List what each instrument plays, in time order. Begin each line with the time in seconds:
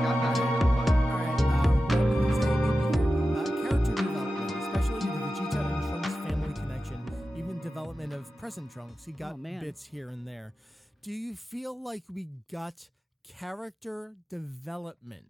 Already playing: tine electric piano B2 A#3 D#4 C#5 F5 A#5, steel-string acoustic guitar B3 D#4 A#4, string section A#4 G5 A#5 C#6
0.35 steel-string acoustic guitar C#5, closed hi-hat
0.61 kick
0.87 steel-string acoustic guitar D#4, kick, closed hi-hat
1.38 analog synth bass C#2, steel-string acoustic guitar A#4, closed hi-hat
1.64 kick
1.88 analog synth bass A#1, tine electric piano A#2 G#3 D4 G4, steel-string acoustic guitar A#2, string section C5 G5 A#5 D6, clap, closed hi-hat
1.93 tine electric piano C5
2.16 analog synth bass C2
2.42 analog synth bass D2, steel-string acoustic guitar D4, closed hi-hat
2.90 analog synth bass D#2, tine electric piano D4 D#4, kick, closed hi-hat
2.94 tine electric piano F4, string section A#4 F5 D#6
2.99 tine electric piano G4
3.45 steel-string acoustic guitar D4, closed hi-hat
3.71 analog synth bass A#1, kick
3.97 steel-string acoustic guitar G3, clap, closed hi-hat
4.49 steel-string acoustic guitar F4, closed hi-hat
4.75 kick
5.00 steel-string acoustic guitar G3, closed hi-hat
5.52 analog synth bass D2, steel-string acoustic guitar D4, closed hi-hat
6.04 steel-string acoustic guitar G3, clap, closed hi-hat
6.29 analog synth bass D2, kick
6.55 analog synth bass G#1, steel-string acoustic guitar D4, closed hi-hat
7.03 analog synth bass B1, tine electric piano B2 A#3, steel-string acoustic guitar B2, kick
7.07 tine electric piano D#4, string section C#5 A#5 B5 D#6
7.12 tine electric piano C#5
7.59 steel-string acoustic guitar A#3
7.85 analog synth bass B1, kick
8.11 steel-string acoustic guitar D#3, clap
8.62 steel-string acoustic guitar B3
8.88 steel-string acoustic guitar C#4, kick
9.14 steel-string acoustic guitar D#3, kick
9.66 analog synth bass C#2, steel-string acoustic guitar G#3
9.92 steel-string acoustic guitar A#3
10.16 analog synth bass A#1, tine electric piano A#2 G#3 D4 G4, steel-string acoustic guitar A#2, string section C5 G5 A#5 D6
10.21 tine electric piano C5
10.44 analog synth bass C2
10.69 analog synth bass G#1, steel-string acoustic guitar D4, snare
10.97 snare